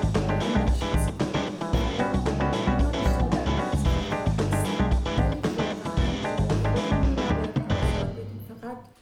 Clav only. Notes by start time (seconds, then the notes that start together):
0.03 D4 G4
0.29 G#3 D4 G4
0.41 E3
0.55 G#3 D4 G4
0.68 D4 G4
0.82 E3
0.94 G#3 D4 G4
1.34 G#3 D4 G4
1.61 E3
1.73 A2 E3
1.99 G3 B3 C#4 F#4
2.13 C#4 F#4
2.40 G3 B3 C#4 F#4
2.53 A2 E3
2.67 G3 B3 C#4 F#4
2.80 C#4 F#4
2.93 A2 E3
3.06 G3 B3 C#4 F#4
3.32 C#4 F#4
3.46 A2 E3
3.58 G3 B3 C#4 F#4
3.86 E3
4.12 G#3 D4 G4
4.26 D4 G4
4.52 G#3 D4 G4
4.65 E3
4.79 G#3 D4 G4
4.92 D4 G4
5.06 E3
5.18 G#3 D4 G4
5.59 G#3 D4 G4
5.86 E3
5.98 E3
6.24 G#3 D4 G4
6.39 D4 G4
6.64 G#3 D4 G4
6.77 E3
6.91 G#3 D4 G4
7.04 D4 G4
7.18 E3
7.30 G#3 D4 G4
7.70 G#3 D4 G4
7.82 G#3 D4 G4